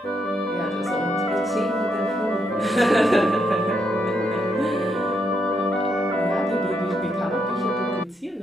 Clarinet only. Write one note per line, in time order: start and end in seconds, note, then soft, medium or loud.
0.05 0.28 B4 medium
0.26 0.48 D5 soft
0.47 0.69 B4 soft
0.68 0.87 D5 soft
0.88 1.08 B4 soft
1.07 1.30 D5 soft
1.28 1.49 B4 soft
1.48 1.67 D5 soft
1.67 1.90 B4 medium
1.88 2.10 D5 soft
2.08 2.29 B4 medium
2.28 2.48 D5 soft
2.49 2.71 C5 medium
2.70 2.91 D5 soft
2.90 3.12 C5 soft
3.11 3.29 D5 soft
3.30 3.52 C5 soft
3.50 3.71 D5 soft
3.70 3.93 C5 soft
3.91 4.11 D5 medium
4.11 4.34 C5 medium
4.32 4.54 D5 medium
4.53 4.74 C5 medium
4.72 4.92 D5 medium
4.92 5.14 B4 medium
5.13 5.34 D5 soft
5.32 5.54 B4 medium
5.53 5.71 D5 medium
5.72 5.92 B4 soft
5.91 6.12 D5 medium
6.10 6.31 B4 medium
6.30 6.50 D5 soft
6.50 6.73 B4 medium
6.71 6.93 D5 medium
6.91 7.12 B4 medium
7.11 7.29 D5 soft
7.30 7.51 B4 medium
7.49 7.70 D5 medium
7.69 7.89 B4 medium
7.87 8.04 D5 medium